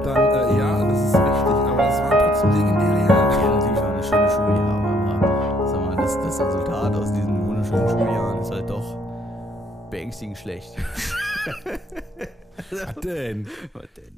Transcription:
0.00 1.10 C#2 soft
0.00 0.17 G#4 soft
0.00 1.14 C#5 medium
0.16 0.69 G#4 soft
0.16 1.09 D#5 medium
0.50 1.01 G#2 soft
0.82 1.33 F4 soft
1.14 3.05 C#2 medium
1.14 1.75 C#5 medium
1.46 1.98 G#4 soft
1.78 2.30 C#5 soft
1.78 2.09 F5 medium
2.11 2.63 G#4 soft
2.11 3.06 D#5 medium
2.43 2.96 G#2 soft
2.76 3.29 F4 soft
3.09 5.17 C#2 soft
3.09 3.75 C#5 medium
3.43 3.98 G#4 soft
3.76 4.33 C#5 soft
4.12 4.70 G#4 soft
4.12 5.17 D#5 medium
4.48 5.06 G#2 soft
4.84 5.43 F4 soft
5.21 7.68 C#2 soft
5.21 5.95 C#5 soft
5.59 6.22 G#4 soft
5.98 6.64 C#4 soft
5.98 6.36 C5 soft
6.39 7.08 G#4 soft
6.39 6.79 C#5 soft
6.82 7.54 G#2 soft
7.27 7.72 F4 soft
7.73 11.24 A#1 soft
7.73 7.92 A#4 soft
7.80 11.31 A#2 soft
7.87 11.39 F4 soft
7.94 11.46 A#4 soft
8.00 11.52 C#5 soft
8.07 11.59 A#5 soft

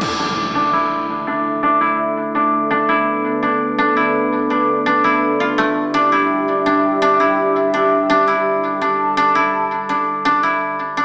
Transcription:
0.00 0.19 D4 loud
0.00 11.05 D4 medium
0.00 0.73 E4 medium
0.00 5.72 A4 medium
0.00 2.88 E5 medium
0.00 crash medium
0.00 impact medium
0.19 0.55 D4 medium
0.55 1.27 D4 medium
0.73 1.80 E4 medium
1.27 1.62 D4 medium
1.63 2.34 D4 medium
1.81 2.88 E4 medium
2.35 2.70 D4 medium
2.71 3.42 D4 medium
2.89 3.96 E4 medium
2.89 5.75 B4 medium
3.43 3.78 D4 medium
3.78 4.50 D4 medium
3.97 5.04 E4 medium
4.50 4.86 D4 medium
4.86 5.94 D4 medium
5.04 5.46 E4 medium
5.40 6.18 F4 medium
5.58 8.47 A3 medium
5.76 11.05 G4 medium
5.76 8.63 E5 medium
5.94 6.66 D4 medium
6.12 7.19 E4 medium
6.66 7.01 D4 medium
7.02 7.73 D4 medium
7.20 8.27 E4 medium
7.74 8.09 D4 medium
8.10 8.81 D4 loud
8.28 9.35 E4 medium
8.64 11.05 A5 medium
8.81 9.17 D4 medium
9.17 9.89 D4 loud
9.35 10.43 E4 medium
9.89 10.25 D4 medium
10.25 10.97 D4 medium
10.43 11.05 E4 medium
10.97 11.05 D4 medium

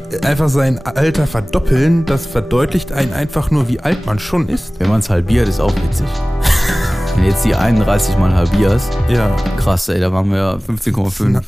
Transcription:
0.00 5.27 E2 medium
0.00 1.56 E3 medium
0.00 5.27 E3 medium
0.00 1.59 E4 medium
0.00 1.60 G4 medium
0.00 5.27 G4 medium
0.00 1.61 D5 medium
0.00 5.27 D5 medium
0.23 snare loud
1.15 snare medium
1.58 5.25 E3 medium
1.58 5.28 E4 medium
1.63 5.29 G4 medium
1.63 5.31 D5 medium
1.76 cross-stick soft
2.07 snare medium
2.69 cross-stick soft
3.00 snare medium
3.61 cross-stick soft
3.92 snare loud
4.53 cross-stick soft
4.84 snare medium
5.26 5.95 E3 loud
5.26 5.97 B3 medium
5.31 9.73 E1 medium
5.31 5.98 D4 medium
5.31 9.73 G4 medium
5.31 6.00 G4 loud
5.31 9.73 D5 medium
5.31 8.96 E5 medium
5.31 9.73 B5 medium
5.31 kick loud
5.45 shaker soft
5.68 cross-stick medium
5.68 shaker medium
5.77 snare loud
5.91 kick loud
5.91 shaker soft
5.96 6.79 E3 medium
5.96 6.80 B3 medium
6.01 6.81 D4 medium
6.01 6.83 G4 loud
6.14 shaker medium
6.46 kick loud
6.60 shaker medium
6.69 snare loud
6.82 7.10 E3 medium
6.82 7.13 B3 medium
6.82 7.14 D4 medium
6.82 kick medium
6.82 shaker soft
6.86 7.14 G4 medium
6.92 cross-stick medium
7.07 shaker medium
7.11 7.79 E3 loud
7.11 7.82 B3 medium
7.15 7.83 D4 medium
7.15 7.84 G4 loud
7.15 kick loud
7.30 shaker soft
7.53 kick loud
7.53 cross-stick medium
7.53 shaker medium
7.61 snare loud
7.76 shaker soft
7.80 8.63 E3 medium
7.80 8.65 B3 medium
7.86 8.66 D4 medium
7.86 8.67 G4 medium
7.99 shaker medium
8.31 kick loud
8.45 shaker medium
8.54 snare loud
8.66 8.94 E3 medium
8.66 8.97 B3 medium
8.66 8.98 D4 medium
8.66 8.99 G4 medium
8.66 kick medium
8.66 shaker soft
8.91 shaker medium
8.96 9.64 E3 medium
8.96 9.66 B3 medium
9.00 9.68 D4 medium
9.00 9.69 G4 loud
9.00 9.73 F#5 medium
9.00 kick loud
9.15 shaker soft
9.38 cross-stick medium
9.38 shaker medium
9.46 snare loud
9.61 kick loud
9.61 shaker soft
9.65 9.73 E3 medium
9.65 9.73 B3 medium

